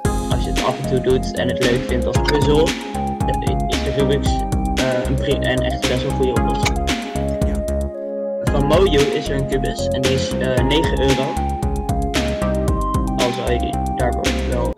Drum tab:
CC |x---------------|----------------|----------------|----------------|
HH |xxxxxxxxxxxxxxxx|xxxxxxxxxxxxxxxx|xxxxxxxxxxxxxxxx|xxxxxxxxxxxx----|
CP |----x-------x---|----x-------x---|----x-------x---|----x-----------|
SD |----o-------o---|----o-------o---|----o-------o---|----o-----------|
BD |o-o-------------|o-o-----o-o-----|o-o-------------|o-o-----o-------|

CC |----------------|----------------|----------------|
HH |xxxxxxxxxxxxxxxx|xxxxxxxxxxxxxxxx|xxxxxxxxxxxxxxxx|
CP |----x-------x---|----x-------x---|----x-------x---|
SD |----o-------o---|----o-------o---|----o-------o---|
BD |o-o-------------|o-o-----o-o-----|o-o-------------|